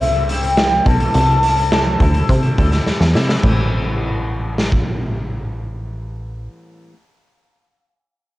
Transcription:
Already playing: C2 G3 C4 E4 A4
0.00 E5, closed hi-hat
0.14 G3 C4 E4 A4
0.28 G3 C4 E4 A4 G5, closed hi-hat
0.42 G3 C4 E4 A4, closed hi-hat
0.57 snare
0.85 B1 G3 C4 E4 A4 A5, kick, closed hi-hat
1.00 C3 E3 G3 C4 E4 A4, closed hi-hat
1.14 C2 C3 E3 G3 C4 E4 A4, closed hi-hat
1.43 G3 C4 E4 A4, closed hi-hat
1.56 G3 C4 E4 A4, closed hi-hat
1.71 C3 E3 G3 C4 E4 A4, snare
1.99 D2 G3 C4 E4 A4, kick, closed hi-hat
2.14 G3 C4 E4 A4, closed hi-hat
2.29 C3, kick, closed hi-hat
2.43 G3 C4 E4 A4, closed hi-hat
2.56 D2 G3 C4 E4 A4, kick, closed hi-hat
2.71 G3 C4 E4 A4, snare, closed hi-hat
2.86 E2, snare
3.00 E2, snare
3.13 C3 G3 C4 E4 A4, snare
3.28 C3 E3 G3 C4 E4 A4, snare
3.40 A1 A2 E3, kick, crash
3.45 G3 C4 E4
3.49 A4
4.58 snare
4.72 kick

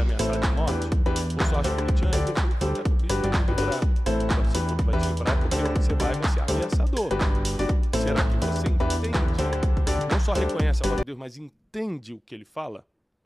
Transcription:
0.09 closed hi-hat
0.19 A1 A2 C4 E4 A4 C5, cross-stick, open hi-hat
0.33 closed hi-hat
0.43 kick, clap, closed hi-hat
0.57 closed hi-hat
0.68 E2 E3 D4 E4 G4 B4, open hi-hat
0.82 closed hi-hat
0.92 kick, closed hi-hat
1.06 E2 E3 D4 E4 G4 B4, closed hi-hat
1.16 open hi-hat
1.30 closed hi-hat
1.40 E2 D3 D4 E4 G4 B4, kick, clap, closed hi-hat
1.54 closed hi-hat
1.64 D2 D3 D4 G4 A4 C5, open hi-hat
1.78 cross-stick, closed hi-hat
1.88 kick, closed hi-hat
2.03 kick, closed hi-hat
2.13 D2 D3 D4 G4 A4 D5, cross-stick, open hi-hat
2.27 closed hi-hat
2.37 kick, clap, closed hi-hat
2.51 closed hi-hat
2.61 D2 G3 D4 G4 A4 C5, open hi-hat
2.75 closed hi-hat
2.85 kick, closed hi-hat
2.99 closed hi-hat
3.09 G1 G3 D4 F#4 G4 B4, cross-stick, open hi-hat
3.24 G1 G3 D4 F#4 G4 D5, closed hi-hat
3.33 kick, clap, closed hi-hat
3.48 G1 G3 D4 F#4 G4 B4, closed hi-hat
3.58 G1 D4 F#4 G4 B4, open hi-hat
3.72 open hi-hat
3.82 kick, closed hi-hat
3.96 closed hi-hat
4.06 A1 A2 C4 E4 A4 C5, cross-stick, open hi-hat
4.20 closed hi-hat
4.30 kick, clap, closed hi-hat
4.45 closed hi-hat
4.55 E2 E3 D4 E4 G4 B4, open hi-hat
4.69 closed hi-hat
4.79 kick, closed hi-hat
4.93 E2 E3 D4 E4 G4 B4, closed hi-hat
5.03 open hi-hat
5.17 closed hi-hat
5.27 E2 D3 D4 E4 G4 B4, kick, clap, closed hi-hat
5.41 closed hi-hat
5.51 D2 D3 D4 G4 A4 C5, open hi-hat
5.65 cross-stick, closed hi-hat
5.76 kick, closed hi-hat
5.90 kick, closed hi-hat
6.00 D2 D3 D4 G4 A4 D5, cross-stick, open hi-hat
6.14 closed hi-hat
6.24 kick, clap, closed hi-hat
6.38 closed hi-hat
6.48 D2 G3 D4 G4 A4 C5, open hi-hat
6.62 closed hi-hat
6.72 kick, closed hi-hat
6.87 closed hi-hat
6.97 cross-stick, open hi-hat
7.11 G1 G3 D4 F#4 G4 B4, closed hi-hat
7.21 kick, clap, closed hi-hat
7.35 closed hi-hat
7.45 open hi-hat
7.59 G1 D4 F#4 G4 D5, open hi-hat
7.69 kick, closed hi-hat
7.83 closed hi-hat
7.93 A1 A2 C4 E4 A4 C5, cross-stick, open hi-hat
8.07 closed hi-hat
8.17 kick, clap, closed hi-hat
8.32 closed hi-hat
8.42 E2 E3 D4 E4 G4 B4, open hi-hat
8.56 closed hi-hat
8.66 kick, closed hi-hat
8.80 E2 E3 D4 E4 G4 B4, closed hi-hat
8.90 open hi-hat
9.04 closed hi-hat
9.14 E2 D3 D4 E4 G4 B4, kick, clap, closed hi-hat
9.28 closed hi-hat
9.39 D2 D3 D4 G4 A4 C5, open hi-hat
9.53 cross-stick, closed hi-hat
9.63 kick, closed hi-hat
9.77 kick, closed hi-hat
9.87 D2 D3 D4 G4 A4 D5, cross-stick, open hi-hat
10.01 closed hi-hat
10.11 kick, clap, closed hi-hat
10.25 closed hi-hat
10.35 D2 G3 D4 G4 A4 C5, open hi-hat
10.49 closed hi-hat
10.59 kick, closed hi-hat
10.74 closed hi-hat
10.84 G1 G3 D4 F#4 G4 B4, cross-stick, open hi-hat
10.98 G1 G3 D4 F#4 G4 D5, closed hi-hat

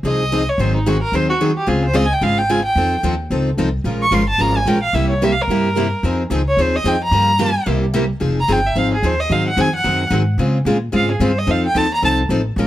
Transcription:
0.03 C2 F3 C4 D#4 G#4 D#5
0.32 F3 C4 D#4 G#4
0.49 C#5
0.58 G#1 D#3 F#3 C4 D#4 G#4 C5
0.76 D#4
0.86 D#3 F#3 C4 D#4 F#4 G#4
1.02 A#4
1.12 D#2 D#3 F#3 C4 D#4 G#4 C5
1.30 F#4
1.40 D#3 F#3 C4 D#4 G#4
1.57 G4
1.67 C#2 C#3 G#3 C4 F4 G#4
1.85 C5
1.93 C#3 G#3 C4 F4 G#4 D#5
2.05 G#5
2.13 G5
2.21 G#1 C#3 G#3 C4 F4 G#4 F5
2.38 G5
2.49 C#3 G#3 C4 F4 G#4 G#5
2.65 G5
2.75 F2 F3 C4 D#4 A4
3.03 D#2 F3 C4 D#4 A4
3.30 C#2 F3 C4 D#4 A4
3.57 C2 F3 C4 D#4 A4
3.84 A#1 F3 G#3 C#4 F4 A#4
4.02 C#6
4.11 G1 F3 G#3 C#4 F4 A#4 C6
4.29 A5
4.38 G#1 F3 G#3 C#4 F4 A#4 A#5
4.56 G#5
4.65 A#1 F3 G#3 C#4 F4 A#4 G5
4.83 F5
4.93 C2 C3 G3 A#3 E4 G4 E5
5.10 C#5
5.22 C3 G3 A#3 E4 G4 E5
5.32 F5
5.42 A#4
5.48 G2 C3 G3 A#3 E4 G4
5.76 C3 G3 A#3 E4 G4
6.03 F2 F3 C4 D#4 G#4
6.30 C#2 F3 C4 D#4 G#4
6.48 C#5
6.57 D#2 F3 C4 D#4 G#4
6.61 C5
6.76 D#5
6.84 F2 F3 C4 D#4 G#4 G5
7.04 A#5
7.11 G2 C#3 F3 A#3 F4 G4
7.38 C#3 F3 A#3 F4 G4
7.66 C2 C3 G3 A#3 E4 G4
7.94 C3 G3 A#3 E4 G4
8.20 F1 F3 C4 D#4 G#4
8.40 A#5
8.48 G1 F3 C4 D#4 G#4
8.52 G5
8.67 E5
8.75 G#1 F3 C4 D#4 G#4 F5
8.94 G#4
9.03 D#2 F3 C4 D#4 G#4 C5
9.20 D#5
9.30 G#2 D#3 F#3 C4 D#4 G#4 F5
9.48 F#5
9.57 F2 D#3 F#3 C4 D#4 G#4 G#5
9.75 F#5
9.84 F#2 D#3 F#3 C4 D#4 G#4
10.10 G#2 D#3 F#3 C4 D#4 G#4
10.38 C#3 G#3 C4 F4 G#4
10.65 A#2 C#3 G#3 C4 F4 G#4
10.92 G#2 C#3 G#3 C4 F4 G#4
10.96 F5
11.12 G#4
11.20 G2 C#3 G#3 C4 F4 G#4
11.24 C5
11.38 D#5
11.47 F2 F3 C4 D#4 A4 F5
11.66 G5
11.74 D#2 F3 C4 D#4 A4 A5
11.94 A#5
12.02 C2 F3 C4 D#4 A4 A5
12.29 A1 F3 C4 D#4 A4
12.56 A#1 F3 G#3 C#4 F4 A#4

